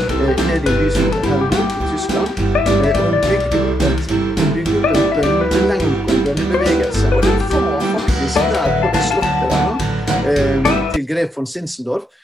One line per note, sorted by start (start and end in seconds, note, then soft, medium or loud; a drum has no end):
0.09 0.55 C2 medium
0.09 0.29 C3 medium
0.09 0.29 E3 medium
0.09 0.29 G3 medium
0.09 0.29 C4 medium
0.09 0.29 E4 medium
0.09 0.29 A4 medium
0.09 0.27 A4 medium
0.09 kick soft
0.09 ride medium
0.28 0.37 G4 loud
0.37 0.48 C3 medium
0.37 0.49 E3 medium
0.37 0.49 G3 medium
0.37 0.49 C4 medium
0.37 0.49 E4 medium
0.37 0.55 G4 loud
0.37 0.49 A4 medium
0.37 kick soft
0.37 snare medium
0.37 hi-hat pedal medium
0.37 ride medium
0.55 ride soft
0.66 1.12 G1 medium
0.66 0.86 C3 medium
0.66 0.86 E3 medium
0.66 0.86 G3 medium
0.66 0.86 C4 medium
0.66 0.86 E4 medium
0.66 0.86 A4 medium
0.66 1.11 B4 loud
0.66 kick soft
0.66 ride medium
0.95 1.06 C3 medium
0.95 1.06 E3 medium
0.95 1.06 G3 medium
0.95 1.06 C4 medium
0.95 1.06 E4 medium
0.95 1.06 A4 medium
0.95 kick soft
0.95 snare medium
0.95 hi-hat pedal medium
0.95 ride medium
1.12 1.23 A4 medium
1.12 ride medium
1.23 1.69 G1 medium
1.23 1.43 G3 medium
1.23 1.43 B3 medium
1.23 1.40 E4 medium
1.23 1.43 E4 medium
1.23 1.43 G4 medium
1.23 kick soft
1.23 ride medium
1.41 1.51 G4 loud
1.52 1.63 G3 medium
1.52 1.63 B3 medium
1.52 1.63 E4 medium
1.52 2.35 G4 loud
1.52 1.63 G4 medium
1.52 kick soft
1.52 snare medium
1.52 hi-hat pedal medium
1.52 ride medium
1.69 ride medium
1.80 2.26 D2 medium
1.80 2.00 G3 medium
1.80 2.00 B3 medium
1.80 2.00 E4 medium
1.80 2.00 G4 medium
1.80 kick soft
2.09 2.20 G3 medium
2.09 2.20 B3 medium
2.09 2.20 E4 medium
2.09 2.20 G4 medium
2.09 kick soft
2.09 snare medium
2.09 hi-hat pedal medium
2.09 ride medium
2.26 ride medium
2.37 2.60 G1 medium
2.37 2.57 G3 medium
2.37 2.57 B3 medium
2.37 2.57 E4 medium
2.37 2.58 G4 medium
2.37 kick soft
2.37 ride medium
2.55 2.66 E5 loud
2.66 2.90 G1 medium
2.66 2.77 G3 medium
2.66 2.77 B3 medium
2.66 2.77 E4 medium
2.66 2.78 G4 medium
2.66 2.83 D5 loud
2.66 kick soft
2.66 snare medium
2.66 hi-hat pedal medium
2.66 ride medium
2.83 2.95 E5 loud
2.83 ride soft
2.94 3.19 A1 medium
2.94 3.14 G3 medium
2.94 3.14 B3 medium
2.94 3.14 E4 medium
2.94 3.14 G4 medium
2.94 3.11 D5 medium
2.94 kick soft
2.94 ride medium
3.13 3.68 D5 medium
3.22 3.47 B1 medium
3.22 3.34 G3 medium
3.22 3.34 B3 medium
3.22 3.34 E4 medium
3.22 3.35 G4 medium
3.22 kick soft
3.22 snare medium
3.22 hi-hat pedal medium
3.22 ride medium
3.40 ride medium
3.51 3.97 C2 medium
3.51 3.71 C3 medium
3.51 3.71 E3 medium
3.51 3.71 G3 medium
3.51 3.71 C4 medium
3.51 3.71 E4 medium
3.51 3.72 A4 medium
3.51 kick soft
3.51 ride medium
3.80 3.91 C3 medium
3.80 3.91 E3 medium
3.80 3.91 G3 medium
3.80 3.91 C4 medium
3.80 3.91 E4 medium
3.80 3.91 A4 medium
3.80 kick soft
3.80 snare medium
3.80 hi-hat pedal medium
3.80 ride medium
3.97 ride medium
4.08 4.54 G1 medium
4.08 4.28 C3 medium
4.08 4.28 E3 medium
4.08 4.29 G3 medium
4.08 4.29 C4 medium
4.08 4.29 E4 medium
4.08 4.29 A4 medium
4.08 kick soft
4.08 ride medium
4.37 4.48 C3 medium
4.37 4.48 E3 medium
4.37 4.48 G3 medium
4.37 4.48 C4 medium
4.37 4.49 E4 medium
4.37 4.49 A4 medium
4.37 kick soft
4.37 snare medium
4.37 hi-hat pedal medium
4.37 ride medium
4.65 5.11 G1 medium
4.65 4.85 G3 medium
4.65 4.85 B3 medium
4.65 4.85 E4 medium
4.65 4.85 G4 medium
4.65 kick soft
4.65 ride medium
4.84 4.94 E5 loud
4.93 5.05 G3 medium
4.93 5.05 B3 medium
4.93 5.05 E4 medium
4.93 5.05 G4 medium
4.93 5.12 D5 loud
4.93 kick soft
4.93 snare medium
4.93 hi-hat pedal soft
4.93 ride medium
5.12 5.22 E5 loud
5.23 5.68 D2 medium
5.23 5.42 G3 medium
5.23 5.43 B3 medium
5.23 5.43 E4 medium
5.23 5.43 G4 medium
5.23 5.40 D5 medium
5.23 kick soft
5.23 ride medium
5.41 5.96 B4 loud
5.51 5.62 G3 medium
5.51 5.62 B3 medium
5.51 5.63 E4 medium
5.51 5.63 G4 medium
5.51 kick soft
5.51 snare medium
5.51 hi-hat pedal medium
5.51 ride medium
5.80 6.25 G1 medium
5.80 5.99 G3 medium
5.80 6.00 B3 medium
5.80 6.00 E4 medium
5.80 6.00 G4 medium
5.80 kick soft
5.80 ride medium
6.08 6.19 G3 medium
6.08 6.19 B3 medium
6.08 6.20 E4 medium
6.08 6.20 G4 medium
6.08 kick soft
6.08 snare medium
6.08 hi-hat pedal medium
6.08 ride medium
6.26 ride medium
6.37 6.83 D2 medium
6.37 6.56 G3 medium
6.37 6.57 B3 medium
6.37 6.57 E4 medium
6.37 6.57 G4 medium
6.37 kick soft
6.37 ride medium
6.54 6.65 D5 medium
6.65 6.76 G3 medium
6.65 6.77 B3 medium
6.65 6.77 E4 medium
6.65 6.77 G4 medium
6.65 6.93 B4 medium
6.65 kick soft
6.65 snare medium
6.65 hi-hat pedal medium
6.65 ride medium
6.83 ride medium
6.93 7.40 G1 medium
6.93 7.14 G3 medium
6.93 7.14 B3 medium
6.93 7.14 E4 medium
6.93 7.14 G4 medium
6.93 7.11 A4 medium
6.93 kick soft
6.93 ride medium
7.12 7.22 B4 medium
7.22 7.33 G3 medium
7.22 7.34 B3 medium
7.22 7.34 E4 medium
7.22 7.34 G4 medium
7.22 7.40 A4 loud
7.22 kick soft
7.22 snare medium
7.22 hi-hat pedal medium
7.22 ride medium
7.40 7.49 G4 medium
7.40 ride medium
7.50 7.97 D2 medium
7.50 7.71 G3 medium
7.50 7.71 B3 medium
7.50 7.71 E4 medium
7.50 8.06 G4 medium
7.50 7.71 G4 medium
7.50 kick soft
7.50 ride medium
7.79 7.91 G3 medium
7.79 7.91 B3 medium
7.79 7.91 E4 medium
7.79 7.91 G4 medium
7.79 snare soft
7.79 hi-hat pedal medium
7.97 snare medium
8.08 8.54 D2 medium
8.08 8.28 D3 medium
8.08 8.28 F#3 medium
8.08 8.28 B3 medium
8.08 8.28 F#4 medium
8.08 8.28 B4 medium
8.08 kick medium
8.08 crash medium
8.36 8.48 D3 medium
8.36 8.48 F#3 medium
8.36 8.48 B3 medium
8.36 8.48 F#4 medium
8.36 8.52 B4 loud
8.36 8.48 B4 medium
8.36 8.53 E5 loud
8.36 kick soft
8.36 snare medium
8.36 hi-hat pedal medium
8.36 ride medium
8.53 8.62 B4 medium
8.53 8.63 E5 medium
8.53 ride medium
8.63 9.11 A1 medium
8.63 8.85 D3 medium
8.63 8.85 F#3 medium
8.63 8.85 B3 medium
8.63 8.85 F#4 medium
8.63 8.81 B4 medium
8.63 8.85 B4 medium
8.63 8.82 E5 medium
8.63 kick soft
8.82 8.93 F5 medium
8.82 8.93 A5 medium
8.93 9.05 D3 medium
8.93 9.05 F#3 medium
8.93 9.05 B3 medium
8.93 9.05 F#4 medium
8.93 9.05 B4 medium
8.93 9.09 F5 medium
8.93 9.10 A5 medium
8.93 kick soft
8.93 snare medium
8.93 hi-hat pedal medium
8.93 ride medium
9.10 9.21 F5 medium
9.10 9.21 A5 medium
9.10 ride medium
9.21 9.68 D2 medium
9.21 9.41 D3 medium
9.21 9.42 F#3 medium
9.21 9.42 B3 medium
9.21 9.42 F#4 medium
9.21 9.42 B4 medium
9.21 10.06 A5 loud
9.21 kick soft
9.21 ride medium
9.50 9.61 D3 medium
9.50 9.61 F#3 medium
9.50 9.62 B3 medium
9.50 9.62 F#4 medium
9.50 9.62 B4 medium
9.50 kick soft
9.50 snare medium
9.50 hi-hat pedal medium
9.50 ride medium
9.79 10.25 A1 medium
9.79 9.99 D3 medium
9.79 9.99 F#3 medium
9.79 9.99 B3 medium
9.79 9.99 F#4 medium
9.79 9.99 B4 medium
9.79 kick soft
9.79 ride medium
10.07 10.19 D3 medium
10.07 10.19 F#3 medium
10.07 10.19 B3 medium
10.07 10.19 F#4 medium
10.07 10.19 B4 medium
10.07 kick soft
10.07 snare medium
10.07 hi-hat pedal medium
10.07 ride medium
10.36 10.82 G1 medium
10.36 10.56 G3 medium
10.36 10.56 B3 medium
10.36 10.57 E4 medium
10.36 10.57 G4 medium
10.36 kick soft
10.36 ride medium
10.65 10.76 G3 medium
10.65 10.77 B3 medium
10.65 10.77 E4 medium
10.65 10.77 G4 loud
10.65 10.81 B4 loud
10.65 10.81 E5 loud
10.65 kick soft
10.65 snare medium
10.65 hi-hat pedal medium
10.65 ride medium
10.82 10.92 B4 medium
10.82 10.93 E5 loud
10.93 10.96 D2 medium